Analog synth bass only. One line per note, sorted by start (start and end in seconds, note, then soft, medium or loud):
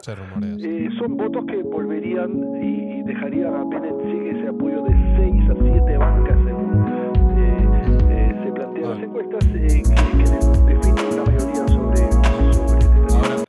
4.88 5.25 G#1 medium
5.32 5.52 G#1 medium
5.60 5.80 G#1 medium
5.88 6.24 G#1 medium
6.30 6.41 G#1 loud
6.73 6.83 G#2 medium
7.15 7.52 G#1 medium
7.58 7.78 G#1 medium
7.87 8.06 G#1 medium
8.15 8.28 G#1 medium
9.41 9.78 A#1 loud
9.85 10.05 A#1 medium
10.13 10.33 A#1 medium
10.42 10.77 A#1 loud
10.83 10.94 A#1 medium
11.26 11.36 A#2 medium
11.68 12.04 A#1 loud
12.11 12.31 A#1 medium
12.40 12.59 A#1 medium
12.68 13.03 A#1 loud
13.09 13.20 A#1 medium